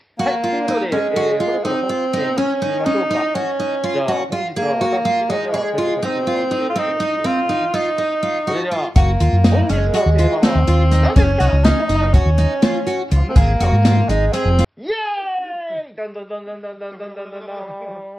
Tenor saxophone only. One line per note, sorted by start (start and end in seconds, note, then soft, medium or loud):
0.19 0.88 A#3 medium
0.93 1.66 G#3 medium
1.65 2.39 C4 medium
2.38 2.87 C#4 medium
2.86 3.37 D#4 medium
3.35 4.32 C#4 medium
4.58 5.32 A#3 medium
5.31 6.07 G#3 medium
6.05 6.69 C4 medium
6.70 6.80 F4 medium
6.78 7.28 D#4 medium
7.26 7.76 F4 medium
7.75 8.72 D#4 medium
8.97 9.72 A#3 medium
9.71 10.45 G#3 medium
10.44 11.16 C4 medium
11.16 11.67 C#4 medium
11.65 12.15 D#4 medium
12.14 13.12 C#4 medium
13.30 13.38 C4 medium
13.37 14.11 A#3 medium
14.09 14.35 G#3 medium
14.33 14.65 C4 medium